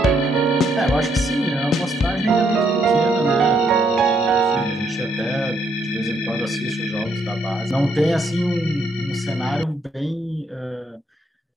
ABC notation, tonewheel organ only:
X:1
M:4/4
L:1/8
Q:1/4=102
K:F#
V:1 name="Tonewheel organ"
[=D,B,C]8 | [A,EA]8 | [=D,G,=E]8 | [A,,F,E]8 |]